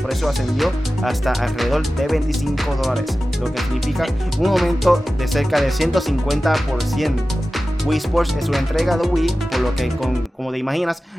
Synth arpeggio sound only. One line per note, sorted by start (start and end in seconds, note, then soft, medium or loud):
0.11 0.18 F#3 medium
0.23 0.34 B3 medium
0.36 0.43 G#4 medium
0.48 0.52 D#4 medium
0.61 0.67 B3 medium
0.73 0.77 D#4 loud
0.85 0.92 B3 medium
0.98 1.02 F#3 medium
1.10 1.17 B4 medium
1.22 1.29 F#4 loud
1.47 1.54 D#4 loud
1.60 1.66 F#3 medium
1.72 1.82 B3 medium
1.84 1.91 G#4 medium
1.97 2.01 D#4 medium
2.09 2.16 B3 medium
2.22 2.26 D#4 loud
2.34 2.41 B3 medium
2.46 2.51 F#3 medium
2.59 2.66 B4 medium
2.71 2.78 F#4 loud
2.96 3.03 D#4 loud
3.08 3.15 F#3 medium
3.21 3.31 B3 medium
3.33 3.40 G#4 medium
3.46 3.50 D#4 medium
3.58 3.65 B3 medium
3.70 3.74 D#4 loud
3.83 3.90 B3 medium
3.95 3.99 F#3 medium
4.08 4.14 B4 medium
4.20 4.27 F#4 loud
4.45 4.52 D#4 loud
4.57 4.64 F#3 medium
4.70 4.80 B3 medium
4.82 4.89 G#4 medium
4.95 4.99 D#4 medium
5.07 5.14 B3 medium
5.19 5.23 D#4 loud
5.32 5.38 B3 medium
5.44 5.48 F#3 medium
5.56 5.63 B4 medium
5.69 5.76 F#4 loud
5.93 6.00 D#4 loud
6.06 6.13 F#3 medium
6.18 6.29 B3 medium
6.31 6.38 G#4 medium
6.43 6.47 D#4 medium
6.55 6.62 B3 medium
6.68 6.72 D#4 loud
6.80 6.87 B3 medium
6.93 6.97 F#3 medium
7.05 7.12 B4 medium
7.18 7.24 F#4 loud
7.30 7.34 F#3 medium
7.55 7.65 G#3 medium
7.67 7.74 D#4 medium
7.79 7.86 D#4 medium
7.92 7.99 F#4 medium
8.04 8.11 F#3 medium
8.17 8.27 C#4 medium
8.29 8.36 A4 medium
8.41 8.46 E4 medium
8.54 8.61 C#4 medium
8.66 8.70 E4 loud
8.79 8.85 C#4 medium
8.91 8.95 F#3 medium
9.03 9.10 C#5 medium
9.16 9.23 F#4 loud
9.41 9.47 E4 loud
9.53 9.60 F#3 medium
9.65 9.76 C#4 medium
9.78 9.85 A4 medium
9.90 9.94 E4 medium
10.03 10.09 C#4 medium
10.15 10.19 E4 loud